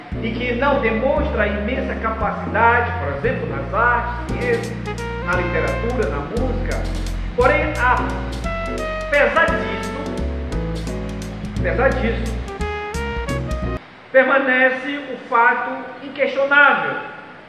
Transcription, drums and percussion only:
4.29 ride soft
4.40 snare soft
4.52 snare soft
4.63 hi-hat pedal medium
4.63 ride medium
4.85 ride soft
4.98 hi-hat pedal medium
4.98 ride medium
5.32 ride medium
5.67 hi-hat pedal soft
5.67 ride medium
5.90 ride soft
6.02 ride medium
6.37 ride medium
6.71 hi-hat pedal medium
6.71 ride medium
6.83 snare soft
6.94 snare soft
6.94 ride soft
7.06 hi-hat pedal soft
7.06 ride medium
7.41 snare soft
7.41 ride medium
7.63 kick soft
7.75 hi-hat pedal medium
7.75 ride medium
7.97 ride soft
8.09 ride medium
8.31 snare soft
8.44 ride medium
8.66 ride soft
8.78 hi-hat pedal medium
8.78 ride medium
9.01 ride soft
9.13 hi-hat pedal medium
9.13 ride medium
9.36 ride soft
9.48 ride medium
9.83 hi-hat pedal medium
9.83 ride medium
10.06 ride soft
10.17 ride medium
10.52 ride soft
10.74 snare soft
10.87 hi-hat pedal soft
10.87 ride medium
11.09 ride soft
11.22 hi-hat pedal medium
11.22 ride medium
11.45 ride soft
11.56 ride soft
11.91 ride medium
12.26 hi-hat pedal medium
12.26 ride medium
12.48 ride soft
12.61 ride medium
12.94 hi-hat pedal medium
12.94 ride medium
13.16 kick soft
13.29 hi-hat pedal medium
13.29 ride medium
13.51 kick medium
13.51 ride medium

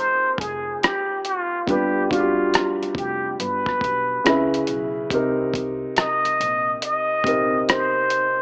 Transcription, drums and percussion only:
0.38 kick medium
0.38 closed hi-hat medium
0.83 cross-stick loud
0.83 closed hi-hat medium
1.25 closed hi-hat medium
1.68 kick loud
1.68 closed hi-hat medium
2.11 kick medium
2.11 closed hi-hat medium
2.54 cross-stick loud
2.54 closed hi-hat medium
2.83 closed hi-hat soft
2.95 kick medium
2.95 closed hi-hat medium
3.40 closed hi-hat medium
3.66 kick medium
3.66 cross-stick soft
3.81 kick medium
3.81 closed hi-hat medium
4.26 cross-stick loud
4.26 closed hi-hat medium
4.54 closed hi-hat soft
4.67 closed hi-hat medium
5.10 kick loud
5.10 closed hi-hat medium
5.54 kick medium
5.54 closed hi-hat medium
5.96 cross-stick loud
5.96 closed hi-hat medium
6.25 closed hi-hat soft
6.41 closed hi-hat medium
6.82 closed hi-hat medium
7.24 kick medium
7.24 closed hi-hat medium
7.69 cross-stick loud
7.69 closed hi-hat medium
8.10 closed hi-hat medium

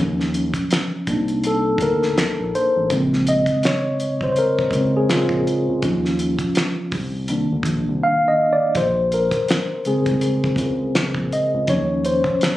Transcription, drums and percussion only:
0.20 snare soft
0.34 closed hi-hat medium
0.54 kick medium
0.54 closed hi-hat soft
0.71 finger snap medium
0.71 snare loud
0.71 closed hi-hat medium
1.07 kick medium
1.07 closed hi-hat medium
1.28 closed hi-hat soft
1.44 closed hi-hat medium
1.78 kick medium
1.78 closed hi-hat medium
2.02 snare soft
2.18 finger snap medium
2.18 snare medium
2.18 closed hi-hat medium
2.55 closed hi-hat medium
2.90 kick loud
2.90 closed hi-hat medium
3.13 snare soft
3.27 closed hi-hat medium
3.46 kick medium
3.46 closed hi-hat soft
3.63 finger snap medium
3.63 snare loud
3.63 closed hi-hat medium
4.00 closed hi-hat medium
4.21 kick medium
4.36 closed hi-hat medium
4.59 kick medium
4.71 kick medium
4.71 closed hi-hat medium
5.09 finger snap medium
5.09 snare loud
5.09 closed hi-hat medium
5.29 kick medium
5.47 closed hi-hat medium
5.82 kick medium
5.82 closed hi-hat medium
6.05 snare soft
6.19 closed hi-hat medium
6.39 kick medium
6.39 closed hi-hat soft
6.55 finger snap medium
6.55 snare loud
6.55 closed hi-hat medium
6.91 kick loud
6.91 open hi-hat soft
7.28 closed hi-hat medium
7.63 kick medium
7.63 closed hi-hat medium
8.75 kick loud
8.75 closed hi-hat medium
9.12 closed hi-hat medium
9.31 kick medium
9.31 closed hi-hat soft
9.48 finger snap medium
9.48 snare loud
9.48 closed hi-hat medium
9.85 closed hi-hat medium
10.06 kick medium
10.06 closed hi-hat soft
10.21 closed hi-hat medium
10.44 kick medium
10.56 kick medium
10.56 closed hi-hat medium
10.95 finger snap medium
10.95 snare medium
10.95 closed hi-hat medium
11.14 kick medium
11.32 closed hi-hat medium
11.67 kick loud
11.67 closed hi-hat medium
12.05 closed hi-hat medium
12.24 kick medium
12.41 finger snap medium
12.41 snare loud
12.41 closed hi-hat medium

